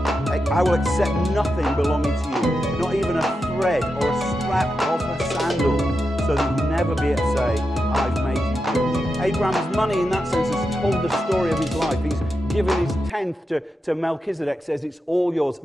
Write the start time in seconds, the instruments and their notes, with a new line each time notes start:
Already playing: 808-style bass C#2, synth keys C#3 C#4 E4 G#4, string section C#3 G#3 E4
0.07 synth pluck E5 E6, clap, closed hi-hat
0.17 808-style bass C#3
0.26 808-style bass C#2, synth pluck D#5 D#6, closed hi-hat
0.46 808-style bass G#2, synth pluck C#5 C#6, closed hi-hat
0.57 808-style bass C#2
0.66 808-style bass C#2, synth pluck F#5 F#6, closed hi-hat
0.85 808-style bass C#2, synth pluck B4 B5, violin section G#5, closed hi-hat
1.05 synth pluck C#5 C#6, closed hi-hat
1.16 808-style bass C#2
1.25 closed hi-hat
1.45 808-style bass C#2, synth pluck D#5 D#6, closed hi-hat
1.64 synth pluck E5 E6, clap, closed hi-hat
1.75 808-style bass E2
1.84 808-style bass C#2, synth pluck D#5 D#6, closed hi-hat
2.04 808-style bass C#2, synth pluck C#5 C#6, violin section E5, closed hi-hat
2.24 violin section G#5, closed hi-hat
2.34 clap
2.42 808-style bass E1, brass ensemble G#2 B2 D#3, synth keys D#3 E3 B3 G#4, string section G#3 B3 G#4, synth pluck B4 B5, violin section D#5, closed hi-hat
2.63 808-style bass E1, synth pluck C#5 C#6, closed hi-hat
2.74 808-style bass E1
2.83 closed hi-hat
2.93 808-style bass B1
3.03 808-style bass E1, synth pluck D#5 D#6, closed hi-hat
3.22 synth pluck E5 E6, clap, closed hi-hat
3.42 808-style bass E1, synth pluck D#5 D#6, closed hi-hat
3.62 808-style bass D#1, synth pluck C#5 C#6, closed hi-hat
3.72 808-style bass E1
3.82 808-style bass E1, synth pluck E5 E6, closed hi-hat
4.01 808-style bass E1, synth pluck B4 B5, violin section F#5, closed hi-hat
4.21 808-style bass B1, synth pluck C#5 C#6, closed hi-hat
4.32 808-style bass E1
4.41 closed hi-hat
4.51 808-style bass B2
4.61 808-style bass E1, synth pluck D#5 D#6, closed hi-hat
4.80 violin section E5, synth pluck E5 E6, clap, closed hi-hat
5.00 808-style bass E1, synth pluck D#5 D#6, closed hi-hat
5.20 808-style bass E1, synth pluck C#5 C#6, snare, closed hi-hat
5.25 closed hi-hat
5.30 snare, closed hi-hat
5.35 closed hi-hat
5.40 snare, closed hi-hat, open hi-hat
5.50 snare, closed hi-hat
5.58 808-style bass C#2, brass ensemble G#2 C#3 E3, synth keys C#3 C#4 E4 G#4, string section C#3 G#3 E4, synth pluck B4 B5, violin section E5, closed hi-hat
5.79 808-style bass C#2, synth pluck C#5 C#6, closed hi-hat
5.90 808-style bass C#2
5.99 closed hi-hat
6.18 808-style bass C#2, synth pluck D#5 D#6, closed hi-hat
6.38 synth pluck E5 E6, clap, closed hi-hat
6.49 808-style bass C#3
6.58 808-style bass C#2, synth pluck D#5 D#6, closed hi-hat
6.78 808-style bass G#2, synth pluck C#5 C#6, closed hi-hat
6.88 808-style bass C#2
6.97 808-style bass C#2, synth pluck F#5 F#6, closed hi-hat
7.17 808-style bass C#2, synth pluck B4 B5, violin section G#5, closed hi-hat
7.37 synth pluck C#5 C#6, closed hi-hat
7.47 808-style bass C#2
7.57 closed hi-hat
7.76 808-style bass C#2, synth pluck D#5 D#6, closed hi-hat
7.96 synth pluck E5 E6, clap, closed hi-hat
8.06 808-style bass E2
8.16 808-style bass C#2, synth pluck D#5 D#6, closed hi-hat
8.36 808-style bass C#2, synth pluck C#5 C#6, violin section E5, closed hi-hat
8.55 violin section G#5, closed hi-hat
8.66 clap
8.74 808-style bass E1, brass ensemble G#2 B2 D#3, synth keys D#3 E3 B3 G#4, string section G#3 B3 G#4, synth pluck B4 B5, violin section D#5, closed hi-hat
8.95 808-style bass E1, synth pluck C#5 C#6, closed hi-hat
9.05 808-style bass E1
9.15 closed hi-hat
9.25 808-style bass B1
9.34 808-style bass E1, synth pluck D#5 D#6, closed hi-hat
9.54 synth pluck E5 E6, clap, closed hi-hat
9.74 808-style bass E1, synth pluck D#5 D#6, closed hi-hat
9.93 808-style bass D#1, synth pluck C#5 C#6, closed hi-hat
10.04 808-style bass E1
10.13 808-style bass E1, synth pluck E5 E6, closed hi-hat
10.33 808-style bass E1, synth pluck B4 B5, violin section F#5, closed hi-hat
10.52 808-style bass B1, synth pluck C#5 C#6, closed hi-hat
10.63 808-style bass E1
10.72 closed hi-hat
10.83 808-style bass B2
10.92 808-style bass E1, synth pluck D#5 D#6, closed hi-hat
11.12 violin section E5, synth pluck E5 E6, clap, closed hi-hat
11.32 808-style bass E1, synth pluck D#5 D#6, closed hi-hat
11.51 808-style bass E1, synth pluck C#5 C#6, closed hi-hat
11.57 closed hi-hat
11.62 closed hi-hat
11.67 closed hi-hat
11.71 808-style bass G#1, closed hi-hat, open hi-hat
11.82 snare
11.91 808-style bass C#2, string section C#3 G#3 E4, closed hi-hat
12.11 808-style bass C#2, closed hi-hat
12.21 808-style bass C#2
12.30 closed hi-hat
12.50 808-style bass C#2, closed hi-hat
12.70 clap, closed hi-hat
12.80 808-style bass C#3
12.90 808-style bass C#2, closed hi-hat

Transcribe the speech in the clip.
I will accept nothing belonging to you, not even a thread or a strap of a sandal, so that you'll never be able to say, I've made you rich. Abraham's money, in that sense, has told the story of his life. He's given his tenth to, to Melchizedek, says it's all yours.